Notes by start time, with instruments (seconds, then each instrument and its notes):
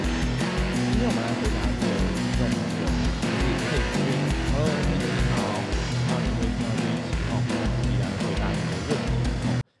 0.04 distorted electric guitar E2 B2 E3, kick, crash, shaker
0.21 distorted electric guitar E2 B2, kick, ride, shaker
0.31 shaker
0.38 distorted electric guitar F#2 C#3 F#3, snare, ride, shaker
0.50 snare
0.57 kick, ride, shaker
0.73 distorted electric guitar B2 F#3 B3, ride, shaker
0.92 kick, ride, shaker
1.10 distorted electric guitar E2 B2 E3, snare, ride, shaker
1.20 shaker
1.27 ride, shaker
1.45 distorted electric guitar E2 B2 E3, kick, ride, shaker
1.62 distorted electric guitar E2 B2, kick, ride, shaker
1.70 shaker
1.79 distorted electric guitar F#2 C#3, snare, ride, shaker
1.83 distorted electric guitar F#3
1.92 snare
1.97 kick, ride, shaker
2.15 distorted electric guitar B2 F#3 B3, ride, shaker
2.25 shaker
2.33 kick, ride, shaker
2.51 distorted electric guitar E2 B2 E3, snare, ride, shaker
2.69 ride, shaker
2.87 distorted electric guitar E2 B2 E3, kick, crash, shaker
3.04 distorted electric guitar E2 B2, kick, ride
3.14 shaker
3.22 distorted electric guitar F#2 C#3 F#3, snare, ride, shaker
3.32 snare, shaker
3.40 kick, ride, shaker
3.58 distorted electric guitar B2 F#3 B3, ride, shaker
3.75 kick, ride, shaker
3.92 distorted electric guitar G2 D3, snare, ride, shaker
3.96 distorted electric guitar G3
4.01 shaker
4.09 ride, shaker
4.27 distorted electric guitar E2, kick, ride, shaker
4.31 distorted electric guitar B2 E3
4.46 distorted electric guitar E2 B2, kick, ride, shaker
4.56 shaker
4.64 distorted electric guitar F#2 C#3 F#3, snare, ride, shaker
4.82 kick, ride, shaker
4.99 distorted electric guitar B2 F#3 B3, ride, shaker
5.19 kick, ride, shaker
5.36 distorted electric guitar G2 D3 G3, snare, ride, shaker
5.46 shaker
5.54 ride, shaker
5.72 distorted electric guitar E2 B2 E3, kick, crash
5.90 distorted electric guitar E2 B2, snare, ride
6.06 distorted electric guitar E2 B2 E3, snare, ride
6.24 distorted electric guitar E2 B2, kick, ride
6.41 distorted electric guitar E2 B2, kick, ride
6.59 distorted electric guitar E2 B2, ride
6.75 distorted electric guitar E2 B2 E3, snare, ride
6.95 distorted electric guitar E2 B2, ride
7.13 distorted electric guitar E2 B2 E3, kick, ride
7.29 distorted electric guitar E2 B2, ride
7.46 distorted electric guitar E2 B2 E3, ride
7.50 snare
7.65 distorted electric guitar E2 B2, kick, ride
7.83 distorted electric guitar E2 B2, kick, ride
8.03 distorted electric guitar E2 B2, ride
8.17 distorted electric guitar E2 B2 E3, snare, ride
8.34 distorted electric guitar A2 E3 A3, kick, ride
8.54 distorted electric guitar E2 B2 E3, ride
8.72 distorted electric guitar E2 B2, ride
8.88 distorted electric guitar E2 B2 E3, snare, ride
9.07 distorted electric guitar E2 B2, kick, ride
9.24 distorted electric guitar E2 B2, kick, ride
9.42 distorted electric guitar E2 B2, ride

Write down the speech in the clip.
今天我们来回答这个听众朋友哈，这是佩娟。Hello，佩娟你好，不知道你会听到这一集哈，那自己来回答你的问题哈。